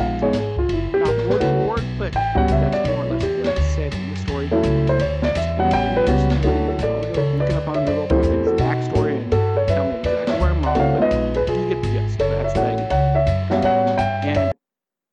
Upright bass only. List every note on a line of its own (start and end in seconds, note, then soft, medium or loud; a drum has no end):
0.00 0.32 A#1 medium
0.33 0.68 G#1 medium
0.69 0.91 F#1 medium
0.92 muted upright bass stroke soft
1.05 1.39 A1 medium
1.41 1.62 C#2 medium
1.64 muted upright bass stroke soft
1.77 2.11 B1 medium
2.12 2.47 A1 medium
2.48 2.70 C#2 medium
2.85 3.19 B1 medium
3.21 3.55 E2 medium
3.56 3.91 D2 medium
3.92 4.27 F#2 medium
4.28 4.62 E2 medium
4.63 4.98 C#2 loud
4.99 5.34 D2 medium
5.36 5.70 E2 medium
5.71 6.06 A1 medium
6.07 6.42 C#2 medium
6.43 6.78 D2 medium
6.79 7.14 A1 medium
7.15 7.50 C#2 medium
7.51 7.86 D2 medium
7.87 8.22 F#2 medium
8.22 8.58 E2 medium
8.59 8.94 B2 medium
8.95 9.30 A2 medium
9.31 9.66 G2 medium
9.67 9.89 F#2 medium
9.91 muted upright bass stroke soft
10.03 10.38 E2 medium
10.40 10.74 D2 medium
10.76 10.97 C#2 medium
10.99 muted upright bass stroke soft
11.11 11.46 A#1 medium
11.47 11.82 B1 medium
11.83 12.18 G#1 medium
12.19 12.53 F#1 medium
12.55 12.90 A1 medium
12.90 13.25 C#2 medium
13.26 13.61 F#2 medium
13.63 13.97 A2 medium
13.99 14.33 G2 medium
14.34 14.52 F#2 medium